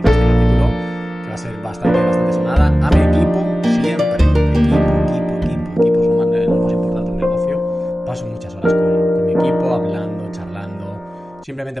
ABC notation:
X:1
M:4/4
L:1/16
Q:"Swing 16ths" 1/4=84
K:Bb
V:1 name="Hollow-body jazz guitar"
z16 | z16 | B8 c8 | B12- B2 z2 |]
V:2 name="Nylon-string guitar"
z16 | z4 [B,G] [DB] [Fd] [Ec] [DB] [B,G]6 z | z16 | z16 |]
V:3 name="Upright piano"
[F,B,DA]8 z2 [F,B,D_c=c]6 | [F,DEG]8 z2 [F,DEG]6 | [F,B,DB]4 [F,B,Dc]8 z4 | [F,DEG]4 [F,DEB]8 z4 |]
V:4 name="Upright bass" clef=bass
B,,,4 z8 z2 D,,2 | E,,2 z4 z D,,4- D,, z2 E,, z | z16 | z16 |]